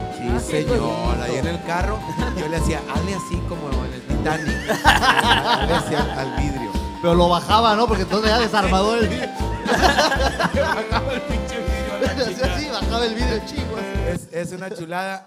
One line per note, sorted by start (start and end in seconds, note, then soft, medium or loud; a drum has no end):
0.00 0.10 F#3 medium
0.00 0.10 A3 medium
0.00 0.29 A3 medium
0.00 0.29 C4 medium
0.00 0.11 D#4 medium
0.00 0.30 D#4 medium
0.00 0.10 F#4 medium
0.00 0.12 F#5 medium
0.09 0.29 F#4 medium
0.09 0.29 C5 medium
0.09 muted upright bass stroke medium
0.09 snare soft
0.09 ride medium
0.13 0.29 D#4 soft
0.13 0.31 F#5 loud
0.28 0.46 D#2 loud
0.28 0.48 A3 medium
0.28 0.47 A3 medium
0.28 0.47 C4 soft
0.28 0.49 D#4 medium
0.28 0.48 D#4 medium
0.28 0.49 F#4 medium
0.28 0.46 C5 medium
0.28 kick loud
0.28 ride medium
0.47 0.66 D#4 soft
0.47 0.66 F#4 medium
0.47 0.50 B4 medium
0.47 0.67 C5 medium
0.47 muted upright bass stroke medium
0.47 ride medium
0.52 0.87 C5 loud
0.66 0.84 B1 loud
0.66 0.86 F#3 loud
0.66 0.86 A3 medium
0.66 0.86 D#4 loud
0.66 0.86 F#4 loud
0.66 0.84 C5 medium
0.66 kick medium
0.66 snare loud
0.66 ride loud
0.85 1.06 D#4 soft
0.85 1.06 F#4 soft
0.85 1.05 C5 soft
0.85 1.06 D#5 loud
0.85 muted upright bass stroke medium
0.85 ride medium
1.05 1.22 C2 loud
1.05 1.24 C3 medium
1.05 1.25 E3 medium
1.05 1.24 G3 medium
1.05 1.31 A3 medium
1.05 1.24 C4 medium
1.05 1.31 D4 medium
1.05 1.23 E4 medium
1.05 1.31 E4 medium
1.05 1.22 A4 medium
1.05 kick loud
1.05 ride medium
1.09 1.26 G5 loud
1.23 1.42 G3 soft
1.23 1.43 C4 soft
1.23 1.43 E4 soft
1.23 1.43 A4 soft
1.23 muted upright bass stroke medium
1.23 ride medium
1.28 1.45 D#5 medium
1.42 1.59 E2 loud
1.42 1.63 C3 medium
1.42 1.63 E3 medium
1.42 1.63 G3 medium
1.42 1.62 C4 medium
1.42 1.61 E4 medium
1.42 1.59 A4 medium
1.42 snare loud
1.42 ride loud
1.47 1.64 G5 medium
1.61 1.79 G3 medium
1.61 1.80 A3 medium
1.61 1.80 C4 medium
1.61 1.80 D4 medium
1.61 1.81 E4 medium
1.61 1.81 A4 medium
1.61 muted upright bass stroke medium
1.61 ride medium
1.66 1.83 A#5 loud
1.80 1.98 A1 loud
1.80 2.00 G3 medium
1.80 2.00 C4 medium
1.80 1.98 E4 medium
1.80 1.98 A4 medium
1.80 2.01 G5 loud
1.80 kick loud
1.80 ride medium
1.99 2.17 G3 soft
1.99 2.18 C4 medium
1.99 2.17 E4 medium
1.99 2.18 A4 medium
1.99 2.20 A#5 loud
1.99 muted upright bass stroke medium
1.99 ride medium
2.17 2.36 C2 loud
2.17 2.38 C3 medium
2.17 2.38 E3 loud
2.17 2.38 G3 medium
2.17 2.38 C4 medium
2.17 2.37 E4 medium
2.17 2.36 A4 medium
2.17 2.39 C6 loud
2.17 snare loud
2.17 ride medium
2.37 2.56 G3 soft
2.37 2.56 C4 soft
2.37 2.56 E4 medium
2.37 2.57 A4 medium
2.37 2.58 A#5 loud
2.37 ride medium
2.56 2.74 C2 loud
2.56 2.76 C3 medium
2.56 2.76 E3 medium
2.56 2.77 G3 medium
2.56 3.12 A3 medium
2.56 2.76 C4 medium
2.56 3.12 D4 medium
2.56 2.75 E4 medium
2.56 3.13 E4 medium
2.56 2.74 A4 medium
2.56 kick loud
2.56 ride medium
2.60 2.77 C6 medium
2.75 2.93 G3 medium
2.75 2.94 C4 soft
2.75 2.94 E4 soft
2.75 2.94 A4 medium
2.75 muted upright bass stroke medium
2.75 ride medium
2.93 3.12 E2 medium
2.93 3.14 C3 medium
2.93 3.14 E3 medium
2.93 3.14 G3 medium
2.93 3.14 C4 loud
2.93 3.12 E4 medium
2.93 3.12 A4 loud
2.93 snare loud
2.93 ride medium
2.98 3.15 C6 medium
3.13 3.30 G3 soft
3.13 3.31 C4 medium
3.13 3.32 E4 medium
3.13 3.33 A4 medium
3.13 3.15 B5 medium
3.13 muted upright bass stroke medium
3.13 ride medium
3.17 3.90 C6 loud
3.32 3.50 A1 medium
3.32 3.52 G3 medium
3.32 3.52 C4 medium
3.32 3.52 E4 medium
3.32 3.51 A4 medium
3.32 kick loud
3.32 ride medium
3.52 3.71 G3 soft
3.52 3.70 A3 soft
3.52 3.72 C4 soft
3.52 3.70 D4 soft
3.52 3.72 E4 medium
3.52 3.70 E4 medium
3.52 3.72 A4 medium
3.52 ride medium
3.72 3.88 C2 loud
3.72 3.91 C3 medium
3.72 3.91 E3 loud
3.72 3.91 G3 loud
3.72 3.90 C4 loud
3.72 3.89 E4 loud
3.72 3.88 A4 loud
3.72 kick medium
3.72 snare loud
3.72 ride medium
3.89 4.07 G3 medium
3.89 4.09 C4 soft
3.89 4.09 E4 medium
3.89 4.09 A4 medium
3.89 muted upright bass stroke medium
3.89 ride medium
4.09 4.26 G1 loud
4.09 4.28 G3 medium
4.09 4.36 A3 medium
4.09 4.36 B3 medium
4.09 4.29 D4 medium
4.09 4.29 E4 medium
4.09 4.36 E4 medium
4.09 4.28 B4 loud
4.09 kick loud
4.09 ride medium
4.27 4.48 E4 medium
4.27 4.48 B4 medium
4.27 muted upright bass stroke medium
4.27 ride medium
4.32 4.47 D4 soft
4.47 4.64 B1 medium
4.47 4.67 G3 medium
4.47 4.67 D4 medium
4.47 4.67 E4 loud
4.47 4.65 B4 loud
4.47 snare loud
4.47 ride medium
4.66 4.85 D4 medium
4.66 4.86 E4 medium
4.66 4.85 B4 medium
4.66 muted upright bass stroke medium
4.66 snare soft
4.66 ride medium
4.85 5.02 F1 loud
4.85 5.04 G3 medium
4.85 5.05 D4 medium
4.85 5.05 E4 medium
4.85 5.03 B4 medium
4.85 kick loud
4.85 ride medium
5.03 5.24 E4 medium
5.03 5.05 A4 medium
5.03 5.24 B4 medium
5.03 muted upright bass stroke medium
5.03 ride medium
5.07 5.23 D4 soft
5.07 5.43 A#4 loud
5.23 5.40 G1 loud
5.23 5.43 G3 medium
5.23 5.43 D4 medium
5.23 5.43 E4 medium
5.23 5.41 B4 medium
5.23 snare loud
5.23 ride medium
5.42 5.62 D4 soft
5.42 5.62 E4 soft
5.42 5.62 B4 medium
5.42 5.62 D#5 medium
5.42 muted upright bass stroke medium
5.42 ride medium
5.60 5.78 G1 medium
5.60 5.81 G3 medium
5.60 6.15 A3 medium
5.60 6.16 B3 medium
5.60 5.81 D4 medium
5.60 6.16 E4 medium
5.60 5.81 E4 medium
5.60 5.81 G5 loud
5.60 kick loud
5.60 ride medium
5.64 5.79 B4 medium
5.80 5.98 D4 soft
5.80 6.00 E4 medium
5.80 6.00 B4 medium
5.80 6.00 D#5 loud
5.80 muted upright bass stroke medium
5.80 ride medium
5.99 6.16 B1 medium
5.99 6.18 G3 medium
5.99 6.18 D4 medium
5.99 6.18 E4 medium
5.99 6.17 B4 medium
5.99 6.19 G5 medium
5.99 snare loud
5.99 ride medium
6.17 6.35 A3 medium
6.17 6.35 B3 soft
6.17 6.36 D4 medium
6.17 6.35 E4 medium
6.17 6.37 E4 medium
6.17 6.37 B4 medium
6.17 6.37 A#5 loud
6.17 muted upright bass stroke medium
6.17 ride medium
6.36 6.54 F1 loud
6.36 6.56 G3 medium
6.36 6.56 D4 medium
6.36 6.55 E4 medium
6.36 6.54 B4 medium
6.36 6.57 G5 loud
6.36 kick loud
6.36 ride medium
6.55 6.73 D4 soft
6.55 6.74 E4 soft
6.55 6.75 B4 medium
6.55 6.74 A#5 loud
6.55 muted upright bass stroke medium
6.55 ride medium
6.73 6.92 D2 loud
6.73 6.93 G3 loud
6.73 6.94 D4 medium
6.73 6.94 E4 medium
6.73 6.92 B4 medium
6.73 6.93 A#5 medium
6.73 kick medium
6.73 snare loud
6.73 ride medium
6.93 7.14 D4 soft
6.93 7.13 E4 medium
6.93 7.13 B4 medium
6.93 7.13 A#5 loud
6.93 muted upright bass stroke medium
6.93 ride medium
7.12 7.29 C2 loud
7.12 7.32 C3 medium
7.12 7.32 E3 medium
7.12 7.33 G3 medium
7.12 7.33 C4 medium
7.12 7.32 E4 medium
7.12 7.31 A4 medium
7.12 7.32 C6 loud
7.12 kick loud
7.12 ride medium
7.31 7.52 E4 soft
7.31 7.51 A4 medium
7.31 muted upright bass stroke medium
7.31 ride medium
7.35 7.52 G3 soft
7.35 7.52 C4 soft
7.49 7.66 E2 loud
7.49 7.70 C3 medium
7.49 7.71 E3 medium
7.49 7.71 G3 medium
7.49 7.69 E4 medium
7.49 7.69 C6 medium
7.49 snare loud
7.49 ride medium
7.53 7.69 C4 medium
7.53 7.68 A4 medium
7.66 8.43 A3 medium
7.66 8.43 D4 medium
7.66 8.44 E4 medium
7.66 7.88 A4 medium
7.66 7.68 B5 medium
7.66 muted upright bass stroke medium
7.66 snare soft
7.66 ride medium
7.70 7.88 G3 medium
7.70 7.89 C4 medium
7.70 7.89 E4 medium
7.70 8.44 C6 loud
7.88 8.05 A1 medium
7.88 8.08 G3 medium
7.88 8.08 C4 medium
7.88 8.08 E4 medium
7.88 8.07 A4 medium
7.88 kick loud
7.88 ride medium
8.07 8.26 G3 soft
8.07 8.26 C4 soft
8.07 8.27 E4 soft
8.07 8.27 A4 medium
8.07 ride medium
8.24 8.42 C2 loud
8.24 8.45 C3 loud
8.24 8.46 E3 loud
8.24 8.46 G3 loud
8.24 8.46 C4 loud
8.24 8.45 E4 loud
8.24 snare loud
8.24 ride medium
8.29 8.44 A4 loud
8.44 8.62 A3 medium
8.44 8.65 C4 medium
8.44 8.62 D4 medium
8.44 8.63 E4 medium
8.44 8.64 E4 medium
8.44 8.65 A4 medium
8.44 ride medium
8.48 8.64 G3 medium
8.63 8.81 C2 loud
8.63 8.83 C3 medium
8.63 8.84 E3 medium
8.63 8.84 G3 loud
8.63 8.89 A3 medium
8.63 8.84 C4 medium
8.63 8.89 D4 medium
8.63 8.90 E4 medium
8.63 8.83 E4 loud
8.63 8.82 A4 loud
8.63 kick loud
8.63 ride medium
8.82 9.01 C4 soft
8.82 9.01 E4 soft
8.82 9.02 A4 medium
8.82 9.02 C5 loud
8.82 muted upright bass stroke medium
8.82 ride medium
8.86 9.00 G3 soft
9.01 9.19 E2 medium
9.01 9.21 C3 medium
9.01 9.21 E3 medium
9.01 9.21 G3 medium
9.01 9.20 C4 loud
9.01 9.19 E4 loud
9.01 9.18 A4 medium
9.01 9.21 D#5 loud
9.01 snare loud
9.01 ride loud
9.20 9.38 G3 medium
9.20 9.39 C4 medium
9.20 9.40 E4 medium
9.20 9.40 A4 medium
9.20 9.40 G5 loud
9.20 muted upright bass stroke medium
9.20 ride medium
9.36 9.59 G3 medium
9.36 9.56 A3 medium
9.36 9.57 D4 soft
9.36 9.57 E4 medium
9.36 9.39 A5 medium
9.40 9.57 A1 loud
9.40 9.59 C4 medium
9.40 9.59 E4 medium
9.40 9.58 A4 medium
9.40 9.77 A#5 loud
9.40 kick loud
9.40 snare medium
9.59 9.77 G3 medium
9.59 9.77 C4 medium
9.59 9.77 E4 medium
9.59 9.78 A4 medium
9.65 snare medium
9.77 9.95 C2 loud
9.77 9.97 C3 loud
9.77 9.96 E3 medium
9.77 9.97 G3 medium
9.77 9.97 C4 medium
9.77 9.95 E4 medium
9.77 9.95 A4 loud
9.77 9.97 A#5 medium
9.77 kick medium
9.77 snare medium
9.90 snare loud
9.96 10.14 G3 medium
9.96 10.14 C4 soft
9.96 10.15 E4 medium
9.96 10.15 A4 medium
9.96 10.14 G5 loud
9.96 10.16 C6 loud
9.96 muted upright bass stroke medium
10.13 10.32 C2 medium
10.13 10.34 C3 medium
10.13 10.34 E3 medium
10.13 10.35 G3 medium
10.13 10.33 C4 medium
10.13 10.32 E4 medium
10.13 10.32 A4 medium
10.13 10.27 C5 loud
10.13 10.27 E5 loud
10.13 10.27 G5 loud
10.13 kick loud
10.13 crash loud
10.33 10.52 G3 soft
10.33 10.52 C4 medium
10.33 10.53 E4 medium
10.33 10.53 A4 medium
10.33 10.46 C5 medium
10.33 10.46 E5 medium
10.33 10.46 G5 medium
10.33 muted upright bass stroke medium
10.33 ride medium
10.51 10.70 E2 medium
10.51 10.72 C3 medium
10.51 10.72 E3 medium
10.51 10.72 G3 loud
10.51 10.72 G3 medium
10.51 10.72 C4 medium
10.51 10.70 E4 medium
10.51 10.69 A4 medium
10.51 10.65 C5 medium
10.51 10.65 E5 medium
10.51 10.65 A5 medium
10.51 snare loud
10.51 ride medium
10.70 10.88 G3 soft
10.70 10.94 A3 loud
10.70 10.90 C4 soft
10.70 10.91 E4 medium
10.70 10.91 A4 medium
10.70 10.85 C5 medium
10.70 10.85 E5 medium
10.70 10.85 G5 medium
10.70 muted upright bass stroke medium
10.70 ride medium
10.90 11.08 A1 medium
10.90 11.10 G3 medium
10.90 11.10 C4 medium
10.90 11.13 C4 medium
10.90 11.09 E4 medium
10.90 11.08 A4 medium
10.90 11.03 C5 loud
10.90 11.04 E5 medium
10.90 11.03 G5 loud
10.90 kick loud
10.90 snare soft
10.90 ride medium
11.10 11.27 G3 soft
11.10 11.28 C4 soft
11.10 11.32 D4 medium
11.10 11.28 E4 medium
11.10 11.29 A4 medium
11.10 11.22 C5 medium
11.10 11.22 E5 medium
11.10 11.22 G5 medium
11.10 muted upright bass stroke medium
11.10 ride medium
11.28 11.46 C2 loud
11.28 11.48 C3 medium
11.28 11.48 E3 medium
11.28 11.48 G3 loud
11.28 11.48 C4 medium
11.28 11.47 E4 medium
11.28 11.46 A4 loud
11.28 11.41 C5 medium
11.28 11.42 E5 medium
11.28 11.41 A5 medium
11.28 kick medium
11.28 snare loud
11.28 ride medium
11.48 11.66 G3 soft
11.48 12.59 C4 loud
11.48 11.66 C4 soft
11.48 11.66 E4 soft
11.48 11.67 A4 medium
11.48 11.60 C5 medium
11.48 11.60 E5 medium
11.48 11.61 G5 medium
11.48 muted upright bass stroke medium
11.48 ride medium
11.65 11.84 C2 loud
11.65 11.85 C3 medium
11.65 11.86 E3 medium
11.65 11.86 G3 medium
11.65 11.86 C4 medium
11.65 11.86 E4 medium
11.65 11.85 A4 medium
11.65 kick loud
11.65 ride medium
11.69 11.80 C5 loud
11.69 11.80 E5 loud
11.69 11.80 G5 loud
11.86 12.05 G3 soft
11.86 12.05 C4 soft
11.86 12.05 E4 soft
11.86 12.05 A4 medium
11.86 11.99 C5 medium
11.86 11.99 E5 medium
11.86 11.99 A5 medium
11.86 snare soft
11.86 ride medium
12.05 12.22 E2 medium
12.05 12.24 C3 medium
12.05 12.25 E3 medium
12.05 12.25 G3 loud
12.05 12.25 C4 loud
12.05 12.24 E4 medium
12.05 12.23 A4 loud
12.05 12.17 C5 medium
12.05 12.17 E5 medium
12.05 12.17 G5 loud
12.05 snare loud
12.05 ride medium
12.24 12.41 G3 medium
12.24 12.42 C4 medium
12.24 12.43 E4 medium
12.24 12.44 A4 medium
12.24 12.36 C5 loud
12.24 12.36 E5 medium
12.24 12.36 G5 loud
12.24 muted upright bass stroke medium
12.24 ride medium
12.42 12.60 A1 medium
12.42 12.62 G3 medium
12.42 12.62 C4 medium
12.42 12.61 E4 medium
12.42 12.60 A4 medium
12.42 12.55 C5 loud
12.42 12.55 E5 loud
12.42 12.55 G5 loud
12.42 kick loud
12.42 snare soft
12.42 ride medium
12.62 12.80 G3 medium
12.62 12.81 C4 medium
12.62 12.81 E4 medium
12.62 12.81 A4 medium
12.62 12.75 C5 medium
12.62 12.74 E5 medium
12.62 12.74 A5 loud
12.62 muted upright bass stroke medium
12.62 snare soft
12.62 ride medium
12.81 12.98 C2 medium
12.81 13.00 C3 loud
12.81 13.00 E3 medium
12.81 13.00 G3 loud
12.81 13.01 C4 loud
12.81 13.00 E4 loud
12.81 12.99 A4 loud
12.81 12.93 C5 medium
12.81 12.93 E5 medium
12.81 12.93 A5 loud
12.81 kick medium
12.81 snare loud
12.81 ride medium
13.00 13.19 G3 medium
13.00 13.19 C4 medium
13.00 13.20 E4 medium
13.00 13.19 A4 medium
13.00 13.12 C5 loud
13.00 13.12 E5 medium
13.00 13.12 G5 loud
13.00 muted upright bass stroke medium
13.00 snare soft
13.00 ride medium
13.19 13.36 C2 loud
13.19 13.38 C3 loud
13.19 13.38 E3 medium
13.19 13.39 G3 medium
13.19 13.39 C4 medium
13.19 13.38 E4 medium
13.19 13.38 A4 loud
13.19 13.32 C5 loud
13.19 13.32 E5 loud
13.19 13.32 A5 loud
13.19 kick loud
13.19 ride medium
13.37 13.56 G3 soft
13.37 13.57 C4 medium
13.37 13.57 E4 medium
13.37 13.57 A4 medium
13.37 13.50 C5 medium
13.37 13.50 E5 medium
13.37 13.50 A5 loud
13.37 muted upright bass stroke medium
13.37 ride medium
13.57 13.74 E2 medium
13.57 13.76 C3 loud
13.57 13.76 E3 loud
13.57 13.76 G3 loud
13.57 13.76 C4 loud
13.57 13.75 E4 loud
13.57 13.74 A4 loud
13.57 13.69 C5 loud
13.57 13.69 E5 medium
13.57 13.69 A5 loud
13.57 snare loud
13.57 ride medium
13.75 14.13 G3 loud
13.75 13.93 G3 soft
13.75 13.95 C4 soft
13.75 13.95 E4 medium
13.75 13.95 A4 medium
13.75 13.88 C5 medium
13.75 13.88 E5 medium
13.75 13.89 A5 medium
13.75 muted upright bass stroke medium
13.75 ride medium
13.95 14.12 A1 loud
13.95 14.14 G3 medium
13.95 14.15 C4 medium
13.95 14.14 E4 medium
13.95 14.14 A4 medium
13.95 14.07 C5 loud
13.95 14.07 E5 medium
13.95 14.07 G5 loud
13.95 kick loud
13.95 snare soft
13.95 ride medium